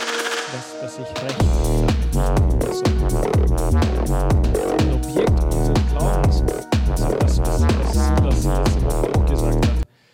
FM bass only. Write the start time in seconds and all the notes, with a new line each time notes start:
1.40 D#1
2.13 F#1
2.98 F#1
3.09 D#1
3.47 E1
3.71 D#2
4.06 F#1
5.27 D#1
6.00 F#1
6.86 F#1
6.96 D#1
7.34 E1
7.58 D#2
7.93 C#2
8.42 F#1
8.79 D#1
9.14 D#1